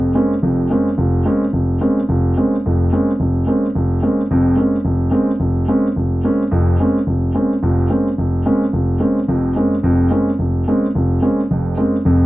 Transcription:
Already playing: F1 F2
0.15 G#3 A#3 C4 C#4
0.43 F1 F2
0.70 G#3 A#3 C4 C#4
0.98 F1
1.25 G#3 A#3 C4 C#4
1.53 F1
1.81 G#3 A#3 C4 C#4
2.09 F1
2.37 G#3 A#3 C4 C#4
2.66 F1 F2
2.93 G#3 A#3 C4 C#4
3.20 F1
3.47 G#3 A#3 C4 C#4
3.75 F1
4.02 G#3 A#3 C4 C#4
4.31 F1 F2
4.56 G#3 A#3 C4 C#4
4.85 F1
5.11 G#3 A#3 C4 C#4
5.40 F1
5.68 G#3 A#3 C4 C#4
5.96 F1
6.24 G#3 A#3 C4 C#4
6.51 F1 F2
6.80 G#3 A#3 C4 C#4
7.07 F1
7.35 G#3 A#3 C4 C#4
7.63 F1 F2
7.90 G#3 A#3 C4 C#4
8.18 F1
8.46 G#3 A#3 C4 C#4
8.73 F1
9.00 G#3 A#3 C4 C#4
9.28 F1 F2
9.56 G#3 A#3 C4 C#4
9.83 F1 F2
10.11 G#3 A#3 C4 C#4
10.39 F1
10.68 G#3 A#3 C4 C#4
10.95 F1
11.22 G#3 A#3 C4 C#4
11.51 F1 F2
11.77 G#3 A#3 C4 C#4
12.05 F1 F2

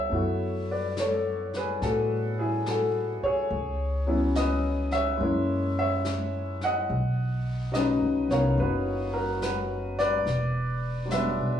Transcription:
Already playing: B3 D4 F4 G#4 B4 C#5 E5
0.09 F#2 A3 B3 E4, brush sweep
0.14 F#4
0.71 B4 D5
0.97 C#5, snare, hi-hat pedal
1.01 A4
1.53 B4, snare
1.58 G#4
1.82 A2 F#4 A4, brush sweep, snare
2.39 E4 G#4
2.66 F#4 A4, snare, hi-hat pedal
3.23 G#4 C#5, muted upright bass stroke
3.50 C#2, brush sweep
4.07 F#3 B3 C#4 E4
4.35 B4 D#5, snare, hi-hat pedal
4.91 C#5 E5, snare
5.18 F#2 G#3 A#3 C#4, brush sweep
5.23 E4
5.79 C#5 E5
6.05 snare, hi-hat pedal
6.61 D#5 F#5, snare
6.89 B1, brush sweep
7.72 C#3 F#3 B4 D#5, snare, hi-hat pedal
7.77 D#4
8.02 C#2
8.29 C2 B3 D#4 A#4 C#5 F5, snare
8.58 F#1 F#4 B4, brush sweep
9.14 F#4 A#4
9.42 F#4 B4, snare, hi-hat pedal
9.99 B4 D5, snare
10.25 E1, brush sweep, snare
11.06 F#3 G#3
11.11 B3 B4 E5, snare, hi-hat pedal
11.16 D4
11.39 B1

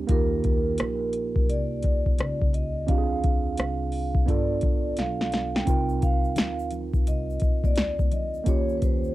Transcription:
0.07 D#2 A#3 D#4 F4 A#4, kick, closed hi-hat
0.12 G4
0.44 kick, closed hi-hat
0.78 A#1, cross-stick, closed hi-hat
1.13 closed hi-hat
1.36 kick
1.49 C2 D5, closed hi-hat
1.83 D2, kick, closed hi-hat
2.06 kick
2.18 C#2, cross-stick, closed hi-hat
2.42 kick
2.53 D#5, closed hi-hat
2.87 D2 C4 D4 F4 F5, kick, closed hi-hat
2.91 G4
2.98 G#4
3.24 kick, closed hi-hat
3.57 C2, cross-stick, closed hi-hat
3.92 open hi-hat
4.15 kick
4.26 G1 B3 D4 F4 D5, kick, closed hi-hat
4.30 A4
4.61 A1, kick, closed hi-hat
4.97 B1 F5, snare, closed hi-hat
5.21 snare
5.32 snare, closed hi-hat
5.55 G5, snare
5.65 C2 C4 D#4 F4 G5, kick, closed hi-hat, shaker
5.70 A#4
5.89 shaker
6.02 F5, kick, closed hi-hat, shaker
6.24 shaker
6.36 D2, snare, closed hi-hat, low conga, shaker
6.59 shaker
6.71 closed hi-hat, low conga, shaker
6.94 kick, shaker
7.07 C2 D#5, closed hi-hat, shaker
7.30 shaker
7.40 A#1, kick, closed hi-hat, shaker
7.64 D5, kick, high conga, shaker
7.76 D2, snare, closed hi-hat, shaker
7.99 kick, high conga, shaker
8.12 D#5, closed hi-hat, low conga, shaker
8.34 shaker
8.44 D#2 A#3 C#4 F4 C#5, kick, closed hi-hat, shaker
8.49 G4
8.69 shaker
8.77 B4
8.82 C5, kick, closed hi-hat, shaker
9.04 shaker

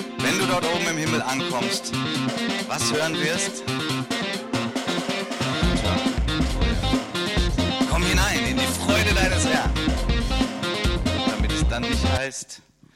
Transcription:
Already playing: A#3 C4 F4 G4 C5
0.19 C3, closed hi-hat
0.31 D#3, closed hi-hat
0.41 C3, closed hi-hat
0.53 closed hi-hat
0.63 A#3, snare, closed hi-hat
0.74 G3
0.85 closed hi-hat
1.06 A#2, closed hi-hat
1.29 closed hi-hat
1.40 F3
1.50 closed hi-hat
1.61 G3, snare
1.72 closed hi-hat
1.83 closed hi-hat
1.93 C3, closed hi-hat
2.05 D#3
2.14 C3, closed hi-hat, riser
2.27 snare
2.37 A#3, closed hi-hat
2.49 G3, snare
2.58 closed hi-hat
2.80 A#2, closed hi-hat
2.93 snare
3.02 closed hi-hat
3.14 F3
3.23 open hi-hat
3.36 G3
3.46 closed hi-hat
3.68 C3, closed hi-hat
3.79 D#3, closed hi-hat
3.89 C3, closed hi-hat
4.00 closed hi-hat
4.10 A#3, snare, closed hi-hat
4.22 G3
4.33 closed hi-hat
4.53 A#2, snare, closed hi-hat
4.76 snare, closed hi-hat
4.88 F3, snare, closed hi-hat
4.97 snare, closed hi-hat
5.08 G3, snare, closed hi-hat
5.19 closed hi-hat
5.30 snare
5.41 C3, snare, closed hi-hat
5.53 D#3
5.63 F1 F3 G#3 C4 D#4 F4 C5, kick, closed hi-hat, crash
5.74 snare
5.84 F2 D#4, closed hi-hat
5.96 C4, snare
6.06 snare, closed hi-hat
6.18 kick
6.28 D#3, closed hi-hat
6.40 C2, snare
6.50 F1, closed hi-hat
6.61 A#3, kick
6.71 open hi-hat
6.83 G#1 C4
6.93 snare, closed hi-hat
7.15 F3, closed hi-hat
7.26 G#3, closed hi-hat
7.37 F1 F3, kick, closed hi-hat
7.49 closed hi-hat
7.58 F2 D#4, snare, closed hi-hat
7.70 C4
7.81 snare, closed hi-hat
7.92 kick
8.02 D#3, closed hi-hat
8.13 C2, kick
8.25 closed hi-hat
8.35 A#3
8.45 C2, closed hi-hat
8.57 F2 C4, snare
8.67 closed hi-hat
8.79 closed hi-hat
8.89 F2 F3, snare, closed hi-hat
9.01 G#3
9.10 F1 F3, kick, closed hi-hat
9.23 snare
9.32 F2 D#4, closed hi-hat
9.44 C4, snare
9.54 snare, closed hi-hat
9.66 kick
9.76 D#3, closed hi-hat
9.87 C2, snare
9.97 F1, closed hi-hat
10.09 A#3, kick
10.20 open hi-hat
10.31 G#1 C4
10.41 snare, closed hi-hat
10.63 F3, closed hi-hat
10.74 G#3, closed hi-hat
10.84 F1 F3, kick, closed hi-hat
10.96 closed hi-hat
11.05 F2 D#4, snare, closed hi-hat
11.18 C4
11.27 snare, closed hi-hat
11.40 kick
11.49 D#3, closed hi-hat
11.61 C2, kick
11.83 A#3
11.92 C2, closed hi-hat
12.04 F2 C4, snare

